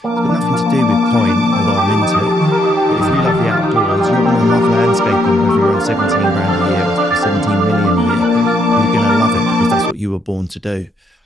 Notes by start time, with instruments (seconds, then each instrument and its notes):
0.03 analog synth pad F3 A#3 D4 A5, clean electric guitar A#3, string section A5 D6
0.16 clean electric guitar A#4
0.29 clean electric guitar D4
0.41 clean electric guitar A#2
0.53 clean electric guitar F4
0.66 clean electric guitar A#3
0.78 clean electric guitar D4
0.91 clean electric guitar A#3
1.03 clean electric guitar A#3
1.15 clean electric guitar A#4
1.27 clean electric guitar D4
1.40 clean electric guitar A#2
1.52 clean electric guitar C4
1.65 clean electric guitar A#3
1.76 string section D#3 F4 G4, analog synth pad F3 D#4 G4, clean electric guitar G4
1.90 clean electric guitar D#4
2.02 clean electric guitar D#4
2.14 clean electric guitar D#5
2.27 clean electric guitar A4
2.40 clean electric guitar D#3
2.52 clean electric guitar A#4
2.64 clean electric guitar D#4
2.77 clean electric guitar G4
2.89 clean electric guitar D#4
3.01 clean electric guitar D#4
3.13 clean electric guitar D#5
3.26 clean electric guitar A4
3.38 clean electric guitar D#3
3.51 clean electric guitar F4
3.64 clean electric guitar D#4
3.76 clean electric guitar G4
3.89 clean electric guitar D#4
3.99 analog synth pad F3 A#3 D4 G4, clean electric guitar G3, string section G3 A#4
4.13 clean electric guitar G4
4.25 clean electric guitar C4
4.38 clean electric guitar G2
4.50 clean electric guitar D4
4.62 clean electric guitar G3
4.75 clean electric guitar A#3
4.87 clean electric guitar G3
4.99 clean electric guitar G3
5.12 clean electric guitar G4
5.24 clean electric guitar C4
5.36 clean electric guitar G2
5.49 clean electric guitar A3
5.62 clean electric guitar G3
5.72 string section D3 C4 F5, analog synth pad F3 C4 D4 A4, clean electric guitar F4
5.86 clean electric guitar D4
5.99 clean electric guitar D4
6.11 clean electric guitar D5
6.24 clean electric guitar G4
6.36 clean electric guitar D3
6.48 clean electric guitar A4
6.61 clean electric guitar D4
6.73 clean electric guitar F4
6.86 clean electric guitar D4
6.98 clean electric guitar D4
7.11 clean electric guitar D5
7.22 clean electric guitar G4
7.34 clean electric guitar D3
7.47 clean electric guitar D4
7.60 clean electric guitar D4
7.72 clean electric guitar F4
7.85 clean electric guitar D4
7.96 analog synth pad F3 A#3 D4 A5, clean electric guitar A#3, string section A5 D6
8.09 clean electric guitar A#4
8.22 clean electric guitar D4
8.34 clean electric guitar A#2
8.47 clean electric guitar F4
8.59 clean electric guitar A#3
8.71 clean electric guitar D4
8.84 clean electric guitar A#3
8.97 clean electric guitar A#3
9.09 clean electric guitar A#4
9.21 clean electric guitar D4
9.34 clean electric guitar A#2
9.46 clean electric guitar C4
9.59 clean electric guitar A#3
9.70 string section D#3 F4 G4, analog synth pad F3 D#4 G4, clean electric guitar G4
9.84 clean electric guitar D#4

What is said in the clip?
It's got nothing to do with coin, although I'm into it. But if mm. you love the outdoors, you're going to love landscaping, whether you're on 17 grand a year or, or 17 million a year. You're going to love it because that's what you were born to do.